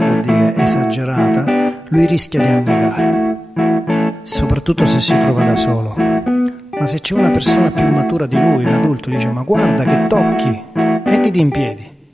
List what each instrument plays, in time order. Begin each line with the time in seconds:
0.00 clean electric guitar E3 A3 C#4 A4
0.28 clean electric guitar E3 A3 E4, muted clean electric guitar stroke
0.56 clean electric guitar E3 A3 E4 F#4
0.72 clean electric guitar A3 E4 F#4
1.16 clean electric guitar E3 A3 E4 F#4
1.47 clean electric guitar B3 D4 G4
1.94 clean electric guitar D4 G4
2.37 clean electric guitar B3 D4 G4
2.67 clean electric guitar E3 A3 E4 F#4
2.97 clean electric guitar E3 A3 E4 F#4
3.12 clean electric guitar A3 E4 F#4
3.57 clean electric guitar E3 A3 E4 F#4
3.87 clean electric guitar E3 A3 C#4 A4
4.32 clean electric guitar C#4 A4
4.36 clean electric guitar A3
4.78 clean electric guitar E3 A3 C#4 A4
5.08 clean electric guitar E3 A3 E4 F#4
5.37 clean electric guitar E3 A3 E4 F#4
5.54 clean electric guitar A3 E4 F#4
5.97 clean electric guitar E3 A3 E4 F#4
6.26 clean electric guitar B3, muted clean electric guitar stroke
6.73 clean electric guitar D4 G4
7.16 clean electric guitar B3 D4 G4
7.46 clean electric guitar E3 A3 E4 F#4
7.75 clean electric guitar E3 A3 E4 F#4
7.91 clean electric guitar A3 E4 F#4
8.33 clean electric guitar E3 A3 E4 F#4
8.64 clean electric guitar E3 A3 C#4 A4
9.12 clean electric guitar C#4 A4
9.16 clean electric guitar A3
9.54 clean electric guitar E3 A3 C#4
9.59 clean electric guitar A4
9.85 clean electric guitar E3 A3 E4 F#4
10.14 clean electric guitar E3 A3 E4 F#4
10.32 clean electric guitar E4 F#4
10.36 clean electric guitar A3
10.76 clean electric guitar E3 A3 E4 F#4
11.06 clean electric guitar B3 D4 G4
11.52 clean electric guitar D4 G4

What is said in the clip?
può dire, esagerata, lui rischia di annegare, soprattutto se si trova da solo. Ma se c'è una persona più matura di lui, un adulto, dice ma guarda che tocchi, mettiti in piedi,